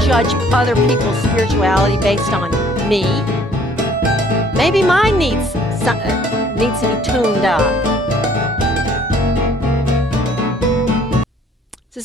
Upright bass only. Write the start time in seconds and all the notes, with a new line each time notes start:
Already playing: E2
0.23 F#2
0.48 G#2
0.74 B2
0.99 A2
1.24 F#2
1.49 E2
1.75 B1
1.99 A1
2.50 E1
3.01 A1
3.52 E1
4.02 A1
4.53 E1
5.03 E1
5.55 A1
6.05 D2
6.56 A1
7.07 D2
7.57 A1
8.08 A1
8.58 E1
9.10 F#1
9.60 C#2
10.11 B1
10.61 F#1
11.11 B1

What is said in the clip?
judge other people's spirituality based on me. Maybe mine needs, uh, needs to be tuned up. This